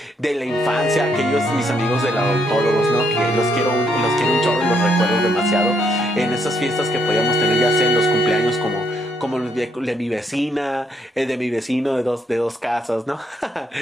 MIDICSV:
0, 0, Header, 1, 5, 480
1, 0, Start_track
1, 0, Key_signature, -6, "minor"
1, 0, Tempo, 665927
1, 340, Time_signature, 4, 2, 24, 8
1, 1782, Tempo, 710059
1, 3222, Tempo, 800000
1, 4182, Tempo, 837989
1, 7325, End_track
2, 0, Start_track
2, 0, Title_t, "Violin"
2, 0, Program_c, 0, 40
2, 338, Note_on_c, 0, 82, 73
2, 816, Note_on_c, 0, 85, 67
2, 827, Note_off_c, 0, 82, 0
2, 1292, Note_on_c, 0, 87, 73
2, 1303, Note_off_c, 0, 85, 0
2, 1782, Note_on_c, 0, 83, 69
2, 1793, Note_off_c, 0, 87, 0
2, 1894, Note_off_c, 0, 83, 0
2, 1898, Note_on_c, 0, 85, 66
2, 1944, Note_off_c, 0, 85, 0
2, 2017, Note_on_c, 0, 87, 73
2, 2135, Note_on_c, 0, 89, 73
2, 2145, Note_off_c, 0, 87, 0
2, 2252, Note_on_c, 0, 86, 78
2, 2262, Note_off_c, 0, 89, 0
2, 2728, Note_off_c, 0, 86, 0
2, 2732, Note_on_c, 0, 86, 75
2, 2970, Note_off_c, 0, 86, 0
2, 2973, Note_on_c, 0, 89, 64
2, 3219, Note_off_c, 0, 89, 0
2, 3224, Note_on_c, 0, 92, 74
2, 3456, Note_on_c, 0, 90, 71
2, 3465, Note_off_c, 0, 92, 0
2, 3685, Note_off_c, 0, 90, 0
2, 3688, Note_on_c, 0, 89, 69
2, 4173, Note_off_c, 0, 89, 0
2, 4184, Note_on_c, 0, 90, 76
2, 6087, Note_off_c, 0, 90, 0
2, 7325, End_track
3, 0, Start_track
3, 0, Title_t, "Violin"
3, 0, Program_c, 1, 40
3, 344, Note_on_c, 1, 75, 67
3, 817, Note_on_c, 1, 77, 64
3, 828, Note_off_c, 1, 75, 0
3, 1056, Note_on_c, 1, 78, 68
3, 1067, Note_off_c, 1, 77, 0
3, 1294, Note_off_c, 1, 78, 0
3, 1298, Note_on_c, 1, 80, 77
3, 2251, Note_on_c, 1, 77, 73
3, 2261, Note_off_c, 1, 80, 0
3, 2728, Note_on_c, 1, 82, 76
3, 2738, Note_off_c, 1, 77, 0
3, 3224, Note_on_c, 1, 80, 79
3, 3233, Note_off_c, 1, 82, 0
3, 3687, Note_on_c, 1, 77, 71
3, 3696, Note_off_c, 1, 80, 0
3, 3929, Note_off_c, 1, 77, 0
3, 3932, Note_on_c, 1, 78, 67
3, 4054, Note_on_c, 1, 80, 63
3, 4063, Note_off_c, 1, 78, 0
3, 4176, Note_off_c, 1, 80, 0
3, 4180, Note_on_c, 1, 78, 73
3, 6083, Note_off_c, 1, 78, 0
3, 7325, End_track
4, 0, Start_track
4, 0, Title_t, "Viola"
4, 0, Program_c, 2, 41
4, 341, Note_on_c, 2, 66, 61
4, 562, Note_off_c, 2, 66, 0
4, 578, Note_on_c, 2, 68, 62
4, 702, Note_on_c, 2, 66, 60
4, 713, Note_off_c, 2, 68, 0
4, 822, Note_on_c, 2, 65, 60
4, 833, Note_off_c, 2, 66, 0
4, 1053, Note_off_c, 2, 65, 0
4, 1058, Note_on_c, 2, 63, 62
4, 1174, Note_off_c, 2, 63, 0
4, 1178, Note_on_c, 2, 61, 58
4, 1295, Note_off_c, 2, 61, 0
4, 1301, Note_on_c, 2, 59, 63
4, 1417, Note_off_c, 2, 59, 0
4, 1424, Note_on_c, 2, 63, 65
4, 1537, Note_off_c, 2, 63, 0
4, 1541, Note_on_c, 2, 65, 62
4, 1662, Note_on_c, 2, 66, 68
4, 1673, Note_off_c, 2, 65, 0
4, 1781, Note_off_c, 2, 66, 0
4, 1785, Note_on_c, 2, 68, 71
4, 2240, Note_off_c, 2, 68, 0
4, 2254, Note_on_c, 2, 65, 70
4, 2367, Note_off_c, 2, 65, 0
4, 2371, Note_on_c, 2, 66, 60
4, 2486, Note_off_c, 2, 66, 0
4, 2489, Note_on_c, 2, 68, 65
4, 2608, Note_on_c, 2, 66, 68
4, 2618, Note_off_c, 2, 68, 0
4, 2728, Note_on_c, 2, 65, 69
4, 2738, Note_off_c, 2, 66, 0
4, 2854, Note_on_c, 2, 66, 68
4, 2864, Note_off_c, 2, 65, 0
4, 2978, Note_on_c, 2, 68, 73
4, 2989, Note_off_c, 2, 66, 0
4, 3100, Note_off_c, 2, 68, 0
4, 3103, Note_on_c, 2, 66, 61
4, 3152, Note_off_c, 2, 66, 0
4, 3226, Note_on_c, 2, 65, 65
4, 3336, Note_off_c, 2, 65, 0
4, 3341, Note_on_c, 2, 63, 61
4, 3452, Note_off_c, 2, 63, 0
4, 3456, Note_on_c, 2, 62, 69
4, 3574, Note_on_c, 2, 66, 67
4, 3583, Note_off_c, 2, 62, 0
4, 3693, Note_on_c, 2, 65, 65
4, 3702, Note_off_c, 2, 66, 0
4, 3935, Note_on_c, 2, 63, 68
4, 3944, Note_off_c, 2, 65, 0
4, 4183, Note_off_c, 2, 63, 0
4, 4186, Note_on_c, 2, 66, 70
4, 6089, Note_off_c, 2, 66, 0
4, 7325, End_track
5, 0, Start_track
5, 0, Title_t, "Cello"
5, 0, Program_c, 3, 42
5, 340, Note_on_c, 3, 51, 63
5, 817, Note_on_c, 3, 44, 66
5, 827, Note_off_c, 3, 51, 0
5, 1055, Note_on_c, 3, 46, 60
5, 1066, Note_off_c, 3, 44, 0
5, 1295, Note_on_c, 3, 47, 65
5, 1306, Note_off_c, 3, 46, 0
5, 1534, Note_off_c, 3, 47, 0
5, 1538, Note_on_c, 3, 49, 68
5, 1777, Note_off_c, 3, 49, 0
5, 1784, Note_on_c, 3, 51, 69
5, 2239, Note_off_c, 3, 51, 0
5, 2248, Note_on_c, 3, 46, 66
5, 2717, Note_off_c, 3, 46, 0
5, 2729, Note_on_c, 3, 50, 68
5, 2973, Note_on_c, 3, 51, 70
5, 2983, Note_off_c, 3, 50, 0
5, 3219, Note_off_c, 3, 51, 0
5, 3223, Note_on_c, 3, 53, 68
5, 3452, Note_on_c, 3, 54, 72
5, 3461, Note_off_c, 3, 53, 0
5, 3684, Note_off_c, 3, 54, 0
5, 3688, Note_on_c, 3, 56, 70
5, 4173, Note_off_c, 3, 56, 0
5, 4185, Note_on_c, 3, 51, 57
5, 6087, Note_off_c, 3, 51, 0
5, 7325, End_track
0, 0, End_of_file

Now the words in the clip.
de la infancia, aquellos mis amigos de la odontólogos, ¿no? Que los quiero, los quiero un chorro y los recuerdo demasiado en esas fiestas que podíamos tener, ya sea en los cumpleaños como, como de, mi vecina, el de mi vecino de dos, de dos casas, ¿no?